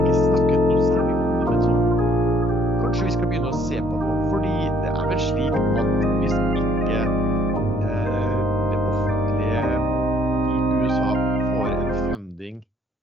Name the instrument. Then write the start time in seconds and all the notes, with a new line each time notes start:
pipe organ
Already playing: C2 C3 F3 A3 D#4 A4
0.99 G4
1.47 A#1 A#2 F3 A#3 D4 F4
1.99 G#4
2.49 G4
2.99 F4
3.52 G1 G2 D#3 A#3 D#4
4.01 G4
5.04 A#4
5.53 G#1 G#2 F3 G#3 C4 C5
5.78 D5
6.03 D#5
6.31 F5
6.55 D5
6.81 D#5
7.05 D5
7.56 G1 G2 G3 A#3 D#4
8.06 C5
9.09 D5
9.62 C2 C3 G3 C4 D#4 D#5
10.89 G5
11.15 F5
11.40 D#5
11.65 F1 F2 G#3 C4 F4 D5
11.89 C5